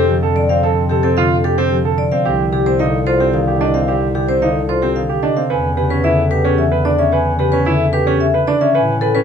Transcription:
Already playing: bass clarinet F2, harp C3 D3 C4, grand piano C4, vibraphone G4
0.09 harp F3
0.23 grand piano A4
0.36 vibraphone D5
0.49 grand piano C4, vibraphone F5
0.63 harp C4, grand piano A4
0.90 harp C3, vibraphone G4, grand piano A4
1.03 grand piano C4, vibraphone A4
1.17 harp D3, grand piano F4, vibraphone F5
1.44 grand piano G4, vibraphone A4
1.58 grand piano C4, vibraphone G4
1.71 harp F3
1.85 grand piano A4
1.98 vibraphone D5
2.12 grand piano C4, vibraphone F5
2.25 bass clarinet C2, harp C4, grand piano G4
2.53 harp C3, vibraphone G4, grand piano G4
2.66 grand piano C4, vibraphone C5
2.79 harp D3, grand piano D#4, vibraphone F5
3.07 grand piano F4, vibraphone C5
3.20 grand piano C4, vibraphone G4
3.34 harp D#3, vibraphone F5
3.48 grand piano G4
3.61 grand piano D4, vibraphone D#5
3.74 grand piano C4, vibraphone F5
3.88 harp C4, grand piano G4
4.14 harp C3, grand piano G4, vibraphone G4
4.29 grand piano C4, vibraphone C5
4.42 harp D3, grand piano D#4, vibraphone F5
4.69 grand piano F4, vibraphone C5
4.82 grand piano C4, vibraphone G4
4.96 harp D#3, vibraphone F5
5.09 grand piano G4
5.23 grand piano D4, vibraphone D#5
5.37 grand piano C4, vibraphone F5
5.50 bass clarinet E2, harp C#4, grand piano B4
5.77 harp C#3, vibraphone G4, grand piano B4
5.90 grand piano C#4, vibraphone B4
6.04 harp D3, grand piano E4, vibraphone E5
6.31 grand piano G4, vibraphone B4
6.45 grand piano C#4, vibraphone G4
6.58 harp E3, vibraphone E5
6.72 grand piano B4
6.85 grand piano D4, vibraphone D5
6.99 grand piano C#4, vibraphone E5
7.12 harp C#4, grand piano B4
7.39 harp C#3, vibraphone G4, grand piano B4
7.52 grand piano C#4, vibraphone B4
7.66 harp D3, grand piano E4, vibraphone E5
7.93 grand piano G4, vibraphone B4
8.07 grand piano C#4, vibraphone G4
8.20 harp E3, vibraphone E5
8.34 grand piano B4
8.47 grand piano D4, vibraphone D5
8.61 grand piano C#4, vibraphone E5
8.74 bass clarinet A2, harp C#4, grand piano B4
9.01 harp C#3, vibraphone A4, grand piano B4
9.15 grand piano C#4, vibraphone B4

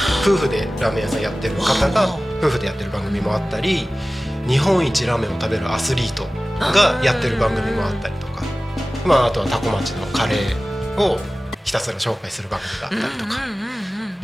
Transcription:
Already playing: grand piano G3 D4 F4 G4
0.05 fingered electric bass G1, grand piano G2 F3 D4 G4, french horn section F3 G3 B3 D4, tonewheel organ F3 A3 B3, kick, closed hi-hat
0.11 grand piano B4
0.42 closed hi-hat
0.77 closed hi-hat
1.12 saxophone section B3 E4, snare, closed hi-hat
1.46 closed hi-hat
1.80 fingered electric bass B1, kick, closed hi-hat
2.16 fingered electric bass C2, saxophone section D4 E4 A4
3.20 fingered electric bass A1, saxophone section C#4 E4 G4
3.89 fingered electric bass C#2, saxophone section E4
4.25 fingered electric bass D2, saxophone section A3 C4 E4
5.29 fingered electric bass E2, saxophone section G3 G#3 E4
5.98 fingered electric bass G#1
6.32 fingered electric bass A1, saxophone section C4 D4 A4
7.36 fingered electric bass G1, saxophone section C4 D4 G4
8.05 fingered electric bass F#1, saxophone section E4
8.39 fingered electric bass G1, saxophone section G3 C4 E4, snare
8.77 snare
8.94 snare
9.11 saxophone section E4, snare
9.44 fingered electric bass G1, saxophone section A3 B3 F4, snare
9.63 snare
9.80 snare
10.12 fingered electric bass B1, snare
10.32 snare
10.48 fingered electric bass C2, saxophone section D4 E4 A4, kick, closed hi-hat
10.83 closed hi-hat
11.18 closed hi-hat

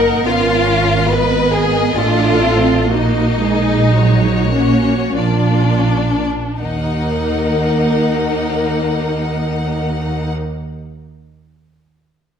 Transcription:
Already playing: double bass section F#1, cello section A#3, viola section D#4 A#4, violin section A#4 F#5
0.24 double bass section G#1, cello section B3, viola section C#4, violin section F4 F5
0.66 cello section C#4
1.08 cello section B3, viola section B3, violin section B4 D#5
1.52 violin section G#4
1.97 double bass section A1, viola section A3 A4, cello section D4, violin section F4
2.42 cello section C4, viola section C4
2.90 double bass section A#1, viola section A#3 F#4, cello section A#3, violin section D#4 D#5
3.40 cello section G#3, viola section G#4
3.95 cello section F#3, viola section G#3 F#4, violin section C#5
4.52 viola section A#3, cello section A#3, violin section C#4
5.15 double bass section A#1, cello section F3, viola section A#3 F4, violin section D4 D5
6.60 cello section D#2, double bass section D#2, viola section A#3 A#4, violin section D#4 F#5

